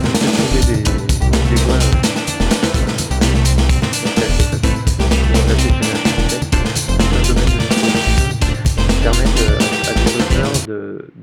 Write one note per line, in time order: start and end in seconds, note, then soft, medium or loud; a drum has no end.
0.03 0.13 C4 medium
0.03 snare soft
0.03 tambourine soft
0.03 high conga medium
0.15 0.25 D4 loud
0.15 snare medium
0.15 closed hi-hat medium
0.15 tambourine medium
0.20 snare medium
0.20 closed hi-hat medium
0.27 0.73 D4 loud
0.27 snare medium
0.27 closed hi-hat medium
0.27 tambourine soft
0.33 snare medium
0.33 closed hi-hat medium
0.38 snare loud
0.38 open hi-hat medium
0.38 tambourine soft
0.38 high conga medium
0.51 0.60 E1 medium
0.51 tambourine soft
0.62 kick loud
0.62 closed hi-hat medium
0.62 tambourine medium
0.74 tambourine soft
0.74 high conga medium
0.85 0.96 A1 loud
0.85 0.95 A3 medium
0.85 1.00 C4 medium
0.85 1.00 E4 medium
0.85 1.00 A4 medium
0.85 1.00 B4 medium
0.85 kick medium
0.85 closed hi-hat medium
0.85 tambourine soft
0.98 tambourine soft
1.09 kick loud
1.09 closed hi-hat medium
1.09 tambourine medium
1.09 high conga medium
1.21 1.88 C2 medium
1.21 1.27 G4 medium
1.21 tambourine soft
1.32 1.44 G3 medium
1.32 snare loud
1.32 closed hi-hat medium
1.32 tambourine soft
1.45 1.55 A3 medium
1.45 tambourine soft
1.45 high conga medium
1.56 1.63 C4 medium
1.56 snare soft
1.56 closed hi-hat medium
1.56 tambourine medium
1.69 snare medium
1.69 tambourine soft
1.80 1.90 C4 medium
1.80 closed hi-hat medium
1.80 tambourine soft
1.92 2.01 C4 medium
1.92 kick loud
1.92 tambourine soft
1.92 high conga loud
2.03 2.13 D4 loud
2.03 snare medium
2.03 closed hi-hat medium
2.03 tambourine medium
2.16 2.62 D4 loud
2.16 snare soft
2.16 tambourine soft
2.27 closed hi-hat medium
2.27 tambourine soft
2.27 high conga medium
2.40 2.49 E1 medium
2.40 snare soft
2.40 tambourine soft
2.51 snare loud
2.51 closed hi-hat medium
2.51 tambourine medium
2.63 2.72 C4 medium
2.63 2.72 E4 medium
2.63 2.72 A4 medium
2.63 2.72 B4 loud
2.63 snare loud
2.63 closed hi-hat medium
2.63 tambourine soft
2.63 high conga medium
2.74 2.84 A1 loud
2.74 2.85 A3 medium
2.74 2.89 C4 medium
2.74 2.89 E4 medium
2.74 2.89 A4 medium
2.74 2.89 B4 medium
2.74 kick loud
2.74 closed hi-hat medium
2.74 tambourine soft
2.87 snare soft
2.87 tambourine soft
2.98 closed hi-hat medium
2.98 tambourine medium
2.98 high conga medium
3.11 3.77 C2 medium
3.11 3.16 G4 medium
3.11 tambourine soft
3.21 3.33 G3 medium
3.21 snare loud
3.21 closed hi-hat medium
3.21 tambourine soft
3.34 3.45 A3 medium
3.34 snare soft
3.34 tambourine soft
3.34 high conga medium
3.45 3.52 C4 medium
3.45 closed hi-hat medium
3.45 tambourine medium
3.58 snare medium
3.58 tambourine soft
3.69 3.79 C4 medium
3.69 kick loud
3.69 closed hi-hat medium
3.69 tambourine soft
3.82 3.91 C4 loud
3.82 snare soft
3.82 tambourine soft
3.82 high conga loud
3.93 4.03 D4 loud
3.93 closed hi-hat medium
3.93 tambourine medium
4.05 4.51 D4 medium
4.05 snare soft
4.05 tambourine soft
4.16 snare loud
4.16 open hi-hat medium
4.16 tambourine soft
4.16 high conga medium
4.29 4.38 E1 medium
4.29 tambourine soft
4.40 kick loud
4.40 closed hi-hat medium
4.40 tambourine medium
4.52 tambourine soft
4.52 high conga medium
4.63 4.73 A1 loud
4.63 4.73 A3 medium
4.63 4.78 C4 medium
4.63 4.78 E4 medium
4.63 4.78 A4 medium
4.63 4.78 B4 medium
4.63 kick loud
4.63 closed hi-hat medium
4.63 tambourine soft
4.76 tambourine soft
4.87 kick loud
4.87 closed hi-hat medium
4.87 tambourine medium
4.87 high conga medium
4.99 5.66 C2 medium
4.99 5.05 G4 medium
4.99 snare soft
4.99 tambourine soft
5.11 5.22 G3 loud
5.11 snare loud
5.11 closed hi-hat medium
5.11 tambourine soft
5.23 5.33 A3 medium
5.23 tambourine soft
5.23 high conga medium
5.34 5.40 C4 medium
5.34 snare medium
5.34 closed hi-hat medium
5.34 tambourine medium
5.47 snare medium
5.47 tambourine soft
5.58 5.68 C4 medium
5.58 closed hi-hat medium
5.58 tambourine soft
5.70 5.79 C4 loud
5.70 kick medium
5.70 tambourine soft
5.70 high conga medium
5.81 5.91 D4 loud
5.81 snare medium
5.81 closed hi-hat medium
5.81 tambourine medium
5.94 6.40 D4 medium
5.94 snare soft
5.94 tambourine soft
6.05 snare loud
6.05 closed hi-hat medium
6.05 tambourine soft
6.05 high conga medium
6.18 6.27 E1 medium
6.18 snare soft
6.18 tambourine soft
6.29 closed hi-hat medium
6.29 tambourine medium
6.42 tambourine soft
6.42 high conga medium
6.52 6.62 D1 loud
6.52 6.67 D4 medium
6.52 6.62 D4 medium
6.52 6.67 F4 medium
6.52 6.67 A4 medium
6.52 6.67 C5 medium
6.52 kick loud
6.52 closed hi-hat medium
6.52 tambourine soft
6.65 snare soft
6.65 tambourine soft
6.75 closed hi-hat medium
6.75 tambourine medium
6.75 high conga medium
6.89 7.55 F1 medium
6.89 6.94 C5 medium
6.89 tambourine soft
7.00 7.11 C4 loud
7.00 snare loud
7.00 closed hi-hat medium
7.00 tambourine soft
7.12 7.22 D4 medium
7.12 snare medium
7.12 tambourine soft
7.12 high conga medium
7.23 7.29 F4 medium
7.23 closed hi-hat medium
7.23 tambourine medium
7.36 snare medium
7.36 tambourine soft
7.47 7.57 F4 medium
7.47 kick loud
7.47 closed hi-hat medium
7.47 tambourine soft
7.59 7.70 D5 medium
7.59 snare soft
7.59 tambourine soft
7.59 high conga loud
7.70 7.80 G4 loud
7.70 snare medium
7.70 closed hi-hat medium
7.70 tambourine medium
7.76 snare medium
7.76 closed hi-hat medium
7.83 8.29 G4 loud
7.83 snare medium
7.83 closed hi-hat medium
7.83 tambourine soft
7.88 snare medium
7.88 closed hi-hat medium
7.94 snare loud
7.94 open hi-hat medium
7.94 tambourine soft
7.94 high conga medium
8.07 8.15 A1 medium
8.07 tambourine soft
8.18 kick loud
8.18 closed hi-hat medium
8.18 tambourine medium
8.30 tambourine soft
8.30 high conga medium
8.41 8.51 D1 loud
8.41 8.51 D4 medium
8.41 8.56 D4 medium
8.41 8.56 F4 medium
8.41 8.56 A4 medium
8.41 8.56 C5 medium
8.41 kick medium
8.41 closed hi-hat medium
8.41 tambourine soft
8.54 tambourine soft
8.65 kick medium
8.65 closed hi-hat medium
8.65 tambourine medium
8.65 high conga medium
8.77 9.44 F1 medium
8.77 8.83 C5 medium
8.77 snare soft
8.77 tambourine soft
8.89 9.00 C4 loud
8.89 snare loud
8.89 closed hi-hat medium
8.89 tambourine soft
9.01 9.12 D4 medium
9.01 tambourine soft
9.01 high conga medium
9.13 9.18 F4 medium
9.13 closed hi-hat medium
9.13 tambourine medium
9.25 snare medium
9.25 tambourine soft
9.36 9.46 F4 medium
9.36 closed hi-hat medium
9.36 tambourine soft
9.48 9.59 D5 medium
9.48 kick medium
9.48 tambourine soft
9.48 high conga medium
9.60 9.70 G4 loud
9.60 snare loud
9.60 closed hi-hat medium
9.60 tambourine medium
9.72 10.18 G4 loud
9.72 snare soft
9.72 tambourine soft
9.83 closed hi-hat medium
9.83 tambourine soft
9.83 high conga medium
9.96 10.05 A1 medium
9.96 snare soft
9.96 tambourine soft
10.06 snare loud
10.06 closed hi-hat medium
10.06 tambourine medium
10.20 10.28 D4 medium
10.20 10.28 F4 medium
10.20 10.28 A4 medium
10.20 10.28 C5 loud
10.20 snare loud
10.20 closed hi-hat medium
10.20 high conga medium
10.30 10.40 E1 loud
10.30 10.40 E3 medium
10.30 10.45 D4 medium
10.30 10.45 E4 medium
10.30 10.45 G4 medium
10.30 10.45 B4 medium
10.30 kick loud
10.30 closed hi-hat medium
10.30 tambourine soft
10.43 snare soft
10.43 tambourine soft
10.54 closed hi-hat medium
10.54 tambourine medium
10.54 high conga medium